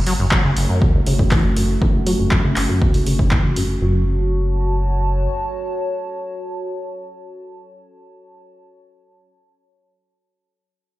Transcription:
0.00 0.14 F#1 loud
0.00 3.78 A3 medium
0.00 3.78 C#4 medium
0.00 3.78 F#4 medium
0.07 0.14 F#3 loud
0.07 open hi-hat loud
0.19 0.52 F#1 medium
0.19 0.26 F#2 medium
0.31 0.42 F#3 medium
0.31 kick loud
0.31 clap loud
0.44 0.51 C#3 medium
0.57 0.67 F#1 medium
0.57 0.66 F#1 medium
0.57 open hi-hat loud
0.69 0.83 F#2 medium
0.82 1.00 C#2 medium
0.82 0.86 F#3 loud
0.82 kick loud
0.94 1.01 F#1 medium
1.07 1.39 F#1 loud
1.07 1.14 C#3 medium
1.07 open hi-hat loud
1.19 1.23 A2 medium
1.19 kick medium
1.31 1.46 E3 medium
1.31 kick loud
1.31 clap loud
1.31 open hi-hat medium
1.44 1.77 F#1 medium
1.44 1.51 B2 medium
1.57 1.63 F#2 medium
1.57 open hi-hat loud
1.82 2.14 F#1 loud
1.82 1.86 F#2 loud
1.82 kick loud
1.94 2.01 F#1 medium
2.07 2.13 F#3 loud
2.07 open hi-hat loud
2.19 2.52 F#1 medium
2.19 2.26 F#2 medium
2.31 2.42 F#3 medium
2.31 kick loud
2.31 clap loud
2.44 2.51 C#3 medium
2.56 2.66 F#1 medium
2.56 2.67 F#1 medium
2.56 clap medium
2.56 open hi-hat loud
2.69 2.83 F#2 medium
2.82 3.00 C#2 medium
2.82 2.86 F#3 loud
2.82 kick loud
2.94 3.01 F#1 medium
2.94 open hi-hat medium
3.06 3.39 F#1 loud
3.06 3.14 C#3 medium
3.06 open hi-hat loud
3.19 3.23 A2 medium
3.19 kick medium
3.31 3.46 E3 medium
3.31 kick loud
3.31 clap loud
3.44 3.77 F#1 medium
3.44 3.51 B2 medium
3.56 3.64 F#2 medium
3.56 open hi-hat loud
3.81 5.27 F#1 medium
3.81 4.05 F#2 medium
3.81 8.52 F#4 medium
3.81 8.52 C#5 medium
3.81 8.52 A5 medium

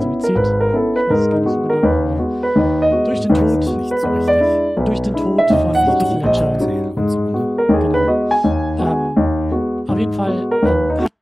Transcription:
0.00 0.25 B3 medium
0.00 0.25 C#4 soft
0.00 0.25 E4 medium
0.24 0.36 A#4 medium
0.35 0.68 G#1 medium
0.35 0.60 B4 medium
0.61 0.73 A#4 medium
0.73 0.98 B3 soft
0.73 0.98 C#4 soft
0.73 0.99 E4 medium
0.73 0.97 A4 medium
0.96 1.09 B4 medium
1.10 1.42 G#2 medium
1.10 1.41 G#3 medium
1.10 1.33 A#4 medium
1.32 1.45 D#4 medium
1.46 1.71 G#3 medium
1.46 1.71 B3 soft
1.46 1.71 F#4 medium
1.70 1.82 A#4 medium
1.83 2.15 D#2 medium
1.83 1.98 B4 medium
2.18 2.44 G#3 soft
2.18 2.44 B3 soft
2.18 2.44 F#4 medium
2.43 2.55 B4 medium
2.55 2.87 D#2 medium
2.55 2.87 D#3 medium
2.55 2.81 B4 medium
2.82 3.27 D#5 medium
2.91 3.17 G#3 soft
2.91 3.17 B3 soft
2.91 3.17 F#4 medium
3.29 3.61 D#2 medium
3.29 3.61 D#3 medium
3.29 3.65 B4 medium
3.66 3.91 G#3 soft
3.66 3.91 B3 soft
3.66 3.92 F#4 medium
3.91 4.03 B4 medium
4.03 4.35 E2 medium
4.03 4.34 G#3 medium
4.03 4.27 B4 medium
4.28 4.73 D5 loud
4.40 4.65 G#3 medium
4.40 4.65 D4 soft
4.40 4.65 E4 medium
4.77 5.08 B1 medium
4.77 5.12 B4 medium
5.13 5.38 G#3 soft
5.13 5.38 D4 soft
5.13 5.38 E4 medium
5.38 5.50 E5 loud
5.50 5.81 D#2 medium
5.50 5.74 D#5 medium
5.75 6.20 F#5 loud
5.87 6.12 G3 medium
5.87 6.12 C#4 soft
5.87 6.12 D#4 medium
5.87 6.12 F#4 medium
6.23 6.55 A#1 medium
6.23 6.58 D#5 medium
6.60 6.85 G3 soft
6.60 6.85 C#4 soft
6.60 6.85 D#4 soft
6.60 6.85 F#4 medium
6.97 7.28 G#2 medium
6.97 7.28 G#3 medium
7.33 7.58 G#3 medium
7.33 7.58 B3 soft
7.33 7.58 F#4 medium
7.58 7.70 A#4 medium
7.69 8.01 D#2 medium
7.74 7.95 G#4 medium
7.94 8.06 B4 medium
8.07 8.32 G#3 medium
8.07 8.31 B3 soft
8.07 8.32 F#4 medium
8.07 8.30 D#5 medium
8.31 9.12 G#5 loud
8.44 8.75 D#2 medium
8.78 9.04 G#3 medium
8.78 9.04 B3 medium
8.78 9.04 F#4 medium
9.17 9.48 D#2 medium
9.52 9.77 G#3 medium
9.52 9.77 B3 soft
9.52 9.77 F#4 medium
9.88 10.21 G#2 medium
10.26 10.51 G#3 soft
10.26 10.52 B3 soft
10.26 10.52 F#4 medium
10.51 10.63 A#4 medium
10.62 10.94 D#2 medium
10.62 10.87 B4 medium
10.90 11.01 D#4 medium
10.98 11.06 G#3 soft
10.98 11.06 B3 soft
10.98 11.01 F#4 medium
10.98 11.06 F#4 medium

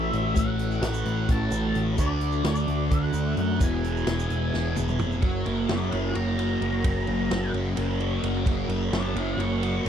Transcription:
0.00 0.12 A1 medium
0.00 0.34 A2 medium
0.00 0.35 E3 medium
0.00 0.37 A3 medium
0.00 3.56 A3 medium
0.00 3.56 F#4 medium
0.00 1.95 C#5 medium
0.00 0.15 E5 medium
0.13 0.35 A1 medium
0.13 0.36 E5 medium
0.13 closed hi-hat medium
0.35 0.79 A1 medium
0.35 1.97 A2 medium
0.35 1.97 E3 medium
0.35 1.98 A3 medium
0.35 0.81 F#5 loud
0.35 kick loud
0.35 closed hi-hat loud
0.35 shaker medium
0.59 closed hi-hat medium
0.71 shaker soft
0.81 1.04 A1 medium
0.81 snare loud
0.81 closed hi-hat loud
0.86 1.31 F#5 loud
0.94 shaker medium
1.05 1.27 A1 medium
1.05 closed hi-hat medium
1.29 1.50 A1 medium
1.29 1.79 A5 medium
1.29 kick loud
1.29 closed hi-hat loud
1.51 1.73 A1 medium
1.51 closed hi-hat medium
1.51 shaker medium
1.75 1.97 A1 medium
1.75 closed hi-hat medium
1.97 2.42 D2 medium
1.97 3.59 D3 medium
1.97 3.59 A3 medium
1.97 3.60 D4 loud
1.97 3.59 D5 medium
1.97 2.46 D5 loud
1.97 kick loud
1.97 closed hi-hat loud
1.97 shaker medium
2.21 closed hi-hat medium
2.32 shaker soft
2.44 2.66 D2 medium
2.44 2.94 D5 medium
2.44 snare loud
2.44 closed hi-hat medium
2.56 shaker medium
2.68 2.89 D2 medium
2.68 closed hi-hat medium
2.91 3.13 D2 medium
2.91 3.38 F#5 medium
2.91 kick loud
2.91 closed hi-hat medium
3.13 3.35 D2 medium
3.13 closed hi-hat medium
3.13 shaker medium
3.37 3.62 F#2 medium
3.37 3.60 F#5 medium
3.37 closed hi-hat medium
3.60 4.04 E1 medium
3.60 5.21 E2 medium
3.60 5.22 B2 medium
3.60 5.22 E3 medium
3.60 5.21 B3 medium
3.60 5.21 G#4 medium
3.60 5.21 E5 medium
3.60 kick loud
3.60 closed hi-hat medium
3.60 shaker medium
3.64 4.74 G#5 medium
3.84 closed hi-hat medium
3.84 shaker soft
3.97 shaker soft
4.07 4.28 E1 medium
4.07 snare loud
4.07 closed hi-hat medium
4.19 shaker medium
4.29 4.51 E1 medium
4.29 closed hi-hat medium
4.29 shaker soft
4.54 4.75 E1 medium
4.54 snare medium
4.54 shaker soft
4.76 4.99 E1 medium
4.76 high tom medium
4.76 shaker medium
4.88 mid tom medium
4.88 shaker soft
4.99 5.22 F1 medium
4.99 mid tom medium
4.99 shaker soft
5.11 shaker soft
5.21 5.43 F#1 medium
5.21 9.88 F#2 medium
5.21 5.69 F#3 medium
5.21 9.88 A#3 medium
5.21 9.88 F#4 medium
5.21 9.88 C#5 medium
5.21 kick loud
5.21 ride medium
5.46 5.67 F#1 medium
5.46 6.15 A#3 medium
5.46 ride medium
5.69 5.89 F#1 medium
5.69 6.85 F#3 medium
5.69 5.92 A#4 medium
5.69 5.93 F#5 medium
5.69 snare loud
5.69 ride medium
5.92 6.13 F#1 medium
5.92 7.53 C#4 medium
5.92 6.14 C#5 medium
5.92 6.15 A5 medium
5.92 ride medium
6.15 6.56 F#1 medium
6.15 6.62 A#3 medium
6.15 7.50 A#5 medium
6.15 ride medium
6.38 8.00 F#4 medium
6.38 ride medium
6.61 6.82 F#1 medium
6.61 7.07 A#3 medium
6.61 ride medium
6.84 7.05 F#1 medium
6.84 7.29 F#3 medium
6.84 kick loud
6.84 ride loud
7.07 7.28 F#1 medium
7.07 7.76 A#3 medium
7.07 ride medium
7.29 7.52 F#1 medium
7.29 8.46 F#3 medium
7.29 snare loud
7.29 ride medium
7.53 7.74 F#1 medium
7.53 9.15 C#4 medium
7.53 ride medium
7.77 8.18 F#1 medium
7.77 8.22 A#3 medium
7.77 ride loud
8.00 9.62 F#4 medium
8.00 ride medium
8.23 8.44 F#1 medium
8.23 8.68 A#3 medium
8.23 ride medium
8.46 8.67 F#1 medium
8.46 8.91 F#3 medium
8.46 kick loud
8.46 ride loud
8.68 8.89 F#1 medium
8.68 9.39 A#3 medium
8.68 ride medium
8.92 9.13 F#1 medium
8.92 9.88 F#3 medium
8.92 9.16 A#4 medium
8.92 9.16 F#5 loud
8.92 snare loud
8.92 ride medium
9.15 9.36 F#1 medium
9.15 9.88 C#4 medium
9.15 9.39 C#5 medium
9.15 9.40 A5 medium
9.15 ride medium
9.37 9.79 F#1 medium
9.37 9.86 A#3 medium
9.37 9.88 C#6 medium
9.37 ride medium
9.63 9.88 F#4 medium
9.63 ride medium
9.85 9.88 F#1 medium

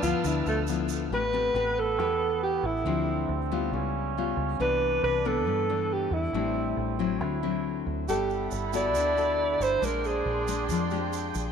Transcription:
0.00 0.13 D2 medium
0.00 0.22 G2 medium
0.00 0.64 F3 medium
0.00 0.65 B3 medium
0.00 0.65 E4 medium
0.00 0.28 F4 loud
0.00 1.10 B4 medium
0.00 1.10 A5 medium
0.00 1.08 E6 medium
0.00 1.09 F6 medium
0.00 shaker medium
0.24 0.45 D2 loud
0.24 1.09 D3 medium
0.24 0.47 E4 medium
0.24 shaker medium
0.46 1.07 D2 medium
0.46 0.61 A3 medium
0.46 shaker soft
0.67 1.10 F3 medium
0.67 1.10 B3 medium
0.67 1.11 E4 medium
0.67 shaker medium
0.89 shaker medium
1.11 1.52 A1 medium
1.11 1.97 A3 medium
1.11 2.87 B3 medium
1.11 1.25 C4 medium
1.11 1.25 G4 medium
1.11 1.25 B4 medium
1.11 1.81 B4 loud
1.33 1.52 C4 medium
1.33 1.52 G4 medium
1.33 1.52 B4 medium
1.54 1.98 A1 medium
1.54 1.83 C4 medium
1.54 1.83 G4 medium
1.54 1.84 B4 medium
1.79 2.42 A4 loud
1.98 2.60 E2 medium
1.98 2.84 E3 medium
1.98 2.83 G4 medium
1.98 2.83 B4 medium
2.43 2.67 G4 medium
2.63 2.84 A1 medium
2.63 3.52 E4 medium
2.85 3.26 D2 medium
2.85 3.71 D3 medium
2.85 3.29 F3 medium
2.85 3.75 C4 medium
2.85 3.29 C4 medium
2.85 3.29 E4 medium
3.29 3.73 D2 medium
3.52 4.13 G3 medium
3.52 4.13 B3 medium
3.52 4.13 F4 medium
3.72 4.34 C#2 medium
3.72 4.58 C#3 medium
3.72 4.63 C#4 loud
4.17 4.59 G3 soft
4.17 4.59 B3 medium
4.17 4.59 F4 medium
4.37 4.58 C#2 loud
4.59 5.00 C2 medium
4.59 5.45 C3 medium
4.59 5.22 E3 medium
4.59 5.22 B3 medium
4.59 5.22 D4 medium
4.59 6.08 D4 loud
4.59 5.01 B4 loud
5.03 5.47 C2 medium
5.03 5.28 B4 loud
5.25 5.65 E3 medium
5.25 5.65 B3 medium
5.25 5.66 D4 medium
5.25 5.94 A4 loud
5.47 6.08 G2 medium
5.47 6.32 G2 medium
5.70 6.31 E3 medium
5.70 6.31 B3 soft
5.70 6.31 D4 medium
5.93 6.15 G4 medium
6.11 6.32 E2 loud
6.11 7.00 E4 medium
6.33 6.74 A1 medium
6.33 7.19 A2 medium
6.33 6.96 G3 medium
6.33 7.21 C4 medium
6.33 6.96 C4 medium
6.33 6.96 D4 medium
6.77 7.21 A1 medium
6.99 7.39 F#3 medium
6.99 7.40 C4 medium
6.99 7.40 E4 medium
7.20 7.82 D2 medium
7.20 8.06 D3 medium
7.20 7.86 E4 medium
7.43 8.05 F#3 soft
7.43 8.05 C4 medium
7.43 8.05 E4 medium
7.86 8.07 D2 medium
8.09 8.49 G1 medium
8.09 8.93 G3 medium
8.09 8.52 B3 medium
8.09 9.83 E4 loud
8.09 8.49 G4 medium
8.09 9.81 A4 medium
8.09 8.52 A4 medium
8.09 9.81 F#5 medium
8.09 9.81 B5 medium
8.09 shaker medium
8.30 shaker soft
8.51 8.95 G1 medium
8.51 shaker medium
8.73 9.13 B3 medium
8.73 9.14 F#4 medium
8.73 9.14 A4 medium
8.73 9.64 D5 loud
8.73 shaker medium
8.95 9.56 D2 medium
8.95 9.81 D3 medium
8.95 shaker medium
9.16 9.79 B3 soft
9.16 9.79 F#4 soft
9.16 9.79 A4 medium
9.16 shaker soft
9.60 9.80 G1 medium
9.60 9.86 C5 medium
9.60 shaker medium
9.81 10.22 A#1 medium
9.81 10.67 A#2 medium
9.81 10.44 G#3 medium
9.81 11.52 D4 loud
9.81 10.44 D4 medium
9.81 10.08 A#4 medium
9.81 11.52 D5 medium
9.81 11.52 G5 medium
9.81 11.52 C6 medium
9.81 shaker medium
10.04 10.92 G#4 medium
10.04 shaker soft
10.26 10.70 A#1 loud
10.48 10.88 G#3 medium
10.48 10.88 D4 medium
10.48 shaker medium
10.69 11.30 F2 medium
10.69 11.52 F3 medium
10.69 shaker medium
10.90 11.52 G#3 medium
10.90 11.52 D4 medium
10.90 11.52 G4 medium
10.90 shaker soft
11.13 shaker medium
11.34 11.52 A#1 loud
11.34 shaker medium

